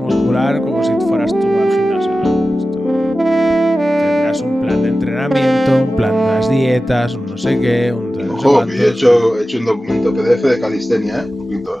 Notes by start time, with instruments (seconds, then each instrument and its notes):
0.09 fm electric piano G3 A3 C4 E4 A4
0.40 french horn C4
0.71 french horn E4
0.98 french horn F#4
1.06 french horn E4
1.17 french horn D4
1.26 french horn E4
1.31 french horn G4
1.93 french horn F#4
2.23 fm electric piano F#3 A3 C4 D4 A4
2.85 french horn C4
3.15 french horn E4
3.77 french horn D4
4.39 french horn C4
4.68 fm electric piano F#3 A3 C4 D4 A4
5.31 french horn C4
5.87 french horn G#3
5.92 french horn A3
7.43 fm electric piano G3 C4 E4 A4
9.88 fm electric piano G3 C4 E4 A4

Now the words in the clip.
muscular como si fueras tú al gimnasio. No. Esto Tendrás un plan de entrenamiento, un plan de las dietas, un no sé qué, un Ojo, he hecho, he hecho un documento PDF de calistenia, ¿eh? Ojito,